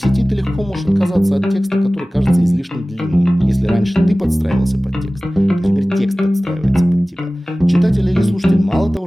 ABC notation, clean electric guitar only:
X:1
M:4/4
L:1/16
Q:"Swing 16ths" 1/4=107
K:Cdor
V:1 name="Clean electric guitar" clef=bass
C,2 z D,2 E,2 F,2 z G,2 G,2 z2 | C,2 z D,2 E,2 F,2 z G,2 G,2 z2 | C,2 z D,2 E,2 F,2 z G,2 G,2 E,2 | C,2 z D,2 E,2 F,2 z G,2 G,2 E,2 |]